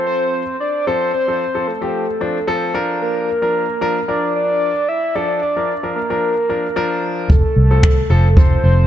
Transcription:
0.00 0.41 F3 medium
0.00 0.42 C4 medium
0.00 0.42 A4 medium
0.07 0.56 C5 loud
0.60 0.85 D5 loud
0.87 1.10 F3 medium
0.87 1.10 C4 medium
0.87 1.10 A4 medium
0.87 1.12 C5 loud
1.14 1.69 C5 loud
1.28 1.42 F3 medium
1.28 1.43 C4 medium
1.28 1.43 A4 medium
1.54 1.69 F3 medium
1.54 1.69 C4 medium
1.54 1.69 A4 medium
1.67 2.74 A4 medium
1.81 2.04 F3 medium
1.81 2.04 C4 medium
1.81 2.04 G4 medium
2.21 2.37 F3 medium
2.21 2.37 C4 medium
2.21 2.37 D4 medium
2.47 2.73 F3 loud
2.47 2.74 C4 medium
2.47 2.75 A4 loud
2.74 3.28 F3 medium
2.74 3.28 D4 medium
2.74 3.28 A#4 loud
3.01 4.04 A#4 loud
3.42 3.65 F3 medium
3.42 3.65 D4 medium
3.42 3.65 A#4 medium
3.81 3.97 F3 medium
3.81 3.98 D4 medium
3.81 3.98 A#4 loud
4.08 4.70 F3 medium
4.08 4.70 D4 medium
4.08 4.70 A#4 medium
4.08 4.33 D5 loud
4.35 4.90 D5 loud
4.88 5.17 E5 loud
5.15 5.39 F3 medium
5.15 5.39 D4 medium
5.15 5.39 A4 medium
5.15 5.41 D5 loud
5.42 5.92 D5 loud
5.56 5.71 F3 medium
5.56 5.71 D4 medium
5.56 5.71 A#4 medium
5.83 5.98 F3 medium
5.83 5.98 D4 medium
5.83 5.98 A#4 medium
5.96 6.99 A#4 medium
6.10 6.33 F3 medium
6.10 6.33 D4 medium
6.10 6.33 A#4 medium
6.49 6.65 F3 medium
6.49 6.66 D4 medium
6.49 6.66 A#4 medium
6.76 7.30 F3 loud
6.76 7.30 D4 medium
6.76 7.30 A#4 loud
7.30 7.42 F1 loud
7.30 8.38 A4 medium
7.30 kick loud
7.56 8.02 C2 medium
7.70 7.93 F3 medium
7.70 7.94 C4 medium
7.70 7.94 A4 medium
7.83 finger snap loud
7.83 kick loud
8.10 8.55 F1 medium
8.10 8.26 F3 medium
8.10 8.26 C4 medium
8.10 8.26 A4 loud
8.37 8.87 F3 medium
8.37 8.87 C4 medium
8.37 8.87 A4 medium
8.37 8.63 C5 medium
8.37 kick loud
8.64 8.86 F1 medium
8.64 8.87 C5 loud

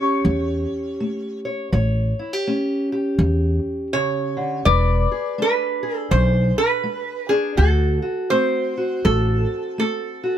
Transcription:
0.00 0.19 A3 medium
0.00 1.69 C#4 medium
0.00 1.69 G4 medium
0.00 1.39 C#5 medium
0.00 1.44 C#5 medium
0.25 0.64 E2 medium
0.25 0.93 E3 medium
1.00 1.67 A3 medium
1.45 1.69 C#5 medium
1.72 2.12 A1 medium
1.72 2.40 A2 medium
1.72 4.62 C#5 medium
2.19 2.33 E4 soft
2.33 2.91 G4 soft
2.47 3.14 A3 medium
2.47 4.63 C#4 medium
2.92 4.63 G4 medium
3.19 3.58 E2 medium
3.19 3.87 E3 medium
3.93 4.38 C#3 medium
3.93 4.68 C#5 medium
4.37 4.65 D3 medium
4.65 5.05 E1 medium
4.65 5.33 E3 medium
4.65 7.55 B4 medium
4.65 5.34 D5 loud
5.12 5.82 G#4 soft
5.38 6.06 G#3 medium
5.38 7.29 D4 medium
5.38 5.96 B4 medium
5.83 7.54 G#4 medium
5.96 6.16 A4 medium
6.11 6.51 B1 loud
6.11 6.79 B2 medium
6.11 6.58 C5 medium
6.58 7.33 B4 medium
6.83 7.52 G#3 medium
7.29 7.55 D4 medium
7.29 7.57 G#4 medium
7.57 7.97 D2 medium
7.57 8.25 D3 medium
7.57 8.01 F#4 medium
7.57 8.33 A4 medium
8.02 8.76 F#4 soft
8.30 8.99 A3 medium
8.30 10.38 C4 medium
8.30 9.06 C5 medium
8.77 10.22 F#4 medium
9.05 9.44 A1 loud
9.05 9.73 A2 medium
9.05 9.78 A4 medium
9.78 10.38 A3 medium
9.78 10.38 A4 medium
10.24 10.38 F#4 medium

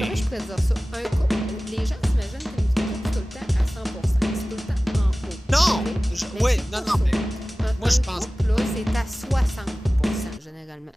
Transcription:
0.03 snare medium
0.03 closed hi-hat soft
0.14 kick medium
0.22 closed hi-hat medium
0.40 snare medium
0.40 open hi-hat medium
0.58 kick loud
0.58 closed hi-hat medium
0.76 snare medium
0.76 open hi-hat medium
0.94 closed hi-hat medium
1.05 snare medium
1.12 kick loud
1.12 closed hi-hat soft
1.30 snare loud
1.30 closed hi-hat medium
1.41 snare medium
1.49 closed hi-hat soft
1.59 open hi-hat soft
1.67 closed hi-hat medium
1.78 kick medium
1.78 snare medium
1.85 closed hi-hat soft
2.03 kick loud
2.03 snare medium
2.03 closed hi-hat medium
2.22 open hi-hat medium
2.40 closed hi-hat medium
2.46 snare medium
2.58 kick loud
2.58 open hi-hat soft
2.77 snare loud
2.77 snare medium
2.77 closed hi-hat medium
2.87 open hi-hat soft
2.95 closed hi-hat soft
3.05 kick medium
3.05 snare medium
3.13 closed hi-hat medium
3.31 open hi-hat medium
3.42 snare medium
3.49 kick loud
3.49 closed hi-hat medium
3.60 snare medium
3.68 open hi-hat medium
3.85 snare medium
3.85 closed hi-hat medium
4.04 kick loud
4.04 closed hi-hat soft
4.22 snare loud
4.22 snare medium
4.22 closed hi-hat medium
4.40 closed hi-hat soft
4.51 open hi-hat soft
4.58 snare medium
4.58 closed hi-hat medium
4.69 kick medium
4.77 closed hi-hat soft
4.87 snare medium
4.95 kick loud
4.95 closed hi-hat medium
5.13 open hi-hat medium
5.24 snare medium
5.31 closed hi-hat medium
5.49 kick loud
5.49 open hi-hat soft
5.60 snare medium
5.67 snare loud
5.67 closed hi-hat medium
5.86 snare medium
5.86 closed hi-hat soft
5.96 kick medium
6.04 closed hi-hat medium
6.22 snare medium
6.22 open hi-hat medium
6.40 kick loud
6.40 closed hi-hat medium
6.58 snare medium
6.58 open hi-hat medium
6.76 closed hi-hat medium
6.87 snare medium
6.94 kick loud
6.94 closed hi-hat soft
7.13 snare loud
7.13 closed hi-hat medium
7.23 snare medium
7.31 closed hi-hat soft
7.42 open hi-hat soft
7.49 closed hi-hat medium
7.60 kick medium
7.60 snare medium
7.67 closed hi-hat soft
7.85 kick loud
7.85 snare medium
7.85 closed hi-hat medium
8.03 open hi-hat medium
8.22 snare soft
8.22 closed hi-hat medium
8.40 kick loud
8.40 open hi-hat soft
8.58 snare loud
8.58 snare soft
8.58 closed hi-hat medium
8.76 closed hi-hat soft
8.87 kick medium
8.87 snare medium
8.95 closed hi-hat medium
9.13 open hi-hat medium
9.23 snare medium
9.31 kick loud
9.31 closed hi-hat medium
9.42 snare medium
9.49 open hi-hat medium
9.67 snare medium
9.67 closed hi-hat medium
9.85 kick loud
9.85 closed hi-hat soft
10.04 snare loud
10.04 snare soft
10.04 closed hi-hat medium
10.22 closed hi-hat soft
10.32 open hi-hat soft

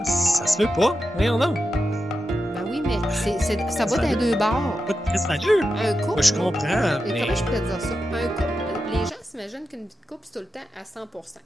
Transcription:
0.00 0.13 D#3 medium
0.00 1.45 A#3 medium
0.06 0.22 F2 loud
0.06 1.23 F3 medium
0.06 0.44 C5 medium
0.06 0.26 F5 loud
0.06 calabash thump medium
0.06 calabash click soft
0.16 calabash click soft
0.26 0.45 G#5 loud
0.35 calabash click soft
0.44 0.62 C5 medium
0.44 0.62 D#5 medium
0.54 calabash click soft
0.63 1.06 F2 medium
0.63 2.43 C4 medium
0.63 1.82 C5 medium
0.63 0.83 F5 medium
0.63 calabash thump medium
0.73 calabash click soft
0.82 1.01 D5 medium
0.82 calabash click medium
1.00 2.51 F4 medium
1.00 1.52 D#5 medium
1.18 2.34 G#2 medium
1.18 1.61 G#2 medium
1.18 calabash thump medium
1.27 calabash click soft
1.37 2.28 F5 medium
1.46 calabash click soft
1.56 1.73 F5 medium
1.73 2.17 G#2 medium
1.73 2.34 D#3 medium
1.73 1.92 D#5 medium
1.73 calabash thump medium
1.73 calabash click medium
1.92 3.20 A#4 medium
2.11 calabash click medium
2.29 2.44 A#1 medium
2.29 3.45 A#2 medium
2.29 2.65 F5 medium
2.29 calabash thump medium
2.29 calabash click soft
2.39 calabash click soft
2.57 calabash click medium
2.66 2.84 F5 medium
2.76 calabash click soft
2.84 3.27 A#1 medium
2.84 3.45 F3 medium
2.84 3.84 F5 medium
2.84 calabash thump medium
2.94 calabash click soft
3.03 3.22 D5 medium
3.03 calabash click medium
3.21 4.48 A#4 medium
3.21 3.41 F5 medium
3.39 3.82 D#2 medium
3.39 4.56 D#3 medium
3.39 3.60 D#5 medium
3.39 calabash thump medium
3.59 3.78 G5 medium
3.69 calabash click soft
3.76 3.95 D5 medium
3.94 4.38 D#2 medium
3.94 5.88 A#3 medium
3.94 4.14 D#5 medium
3.94 calabash thump medium
3.94 calabash click medium
4.13 5.43 F4 medium
4.13 4.22 C5 medium
4.33 4.90 D5 medium
4.33 calabash click medium
4.51 4.65 F2 loud
4.51 5.66 F3 medium
4.51 4.87 C5 medium
4.51 calabash thump medium
4.51 calabash click soft
4.60 calabash click soft
4.79 calabash click medium
4.87 5.06 C5 medium
4.87 5.06 D#5 medium
4.98 calabash click soft
5.06 5.48 F2 medium
5.06 6.86 C4 medium
5.06 6.25 C5 medium
5.06 5.24 F5 loud
5.06 calabash thump medium
5.15 calabash click soft
5.25 calabash click medium
5.43 6.94 F4 medium
5.43 5.62 C6 medium
5.61 6.04 G#2 medium
5.61 6.77 G#2 medium
5.61 5.81 G#5 loud
5.61 calabash thump medium
5.71 calabash click soft
5.80 6.80 F5 medium
5.80 5.99 F5 medium
5.99 6.18 D#5 medium
6.17 6.60 G#2 medium
6.17 6.77 D#3 medium
6.17 6.35 C5 medium
6.17 calabash thump medium
6.17 calabash click medium
6.35 7.63 A#4 medium
6.54 6.69 G#5 medium
6.54 calabash click medium
6.68 7.88 A#2 medium
6.68 6.91 F5 loud
6.68 6.73 G5 medium
6.73 6.87 A#1 loud
6.73 calabash thump medium
6.91 7.10 D#5 medium
7.00 7.27 D5 medium
7.00 calabash click medium
7.10 7.27 D5 medium
7.10 7.34 D#5 medium
7.10 calabash click soft
7.18 8.38 C5 medium
7.18 calabash click soft
7.27 7.71 A#1 medium
7.27 7.88 F3 medium
7.27 7.47 C5 medium
7.27 7.55 D5 medium
7.27 calabash thump medium
7.37 7.62 D#5 medium
7.37 calabash click soft
7.46 7.98 A#4 medium
7.46 7.74 F5 medium
7.46 calabash click medium
7.56 7.89 D5 medium
7.56 calabash click soft
7.65 7.99 D#5 medium
7.74 8.74 F5 medium
7.83 8.26 D#2 medium
7.83 8.99 D#3 medium
7.83 8.01 A#4 medium
7.83 calabash thump medium
7.83 calabash click soft
7.93 8.81 D5 medium
7.93 calabash click soft
8.02 9.10 A#4 medium
8.11 8.36 G4 medium
8.20 8.48 F4 medium
8.20 8.40 D#5 medium
8.20 calabash click soft
8.30 9.10 G#4 medium
8.38 8.81 D#2 medium
8.38 9.10 A#3 medium
8.38 9.10 G4 medium
8.38 8.48 D5 medium
8.38 calabash thump medium
8.38 calabash click medium
8.48 8.66 F4 medium
8.57 8.81 D4 medium
8.57 8.93 C5 medium
8.57 calabash click soft
8.66 9.10 F4 medium
8.75 9.10 D#4 medium
8.75 calabash click medium
8.85 9.10 D4 medium
8.85 calabash click soft
8.94 9.10 F2 medium
8.94 9.10 F3 medium
8.94 calabash thump medium
9.03 calabash click soft

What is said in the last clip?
Ça se fait pas. Voyons donc. Ben oui, mais c'est, c'est- ça va dans deux bords. Pas de. Un couple. Moi, je comprends, et mais... Comment je pourrais dire ça? Un couple, les gens s'imaginent qu'une vie de couple, c'est tout le temps à 100%